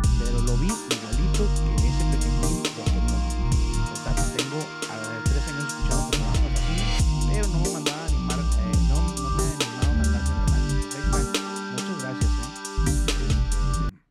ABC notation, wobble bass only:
X:1
M:4/4
L:1/16
Q:"Swing 16ths" 1/4=138
K:Gm
V:1 name="Wobble bass" clef=bass
E,,,6 z4 G,,,6- | G,,,4- G,,, E,,,2 z3 B,,,4- B,,, E,,,- | E,,,3 z2 E,,,2 z8 z | z4 z E,,,2 z F,,,2 G,,,2 E,,,4 |
G,,,6 z4 B,,,6- | B,,,4- B,,, G,,,2 z3 D,,4- D,, G,,,- | G,,,3 z2 G,,,2 z8 z | z4 z G,,,3 F,,,6 G,,,2 |]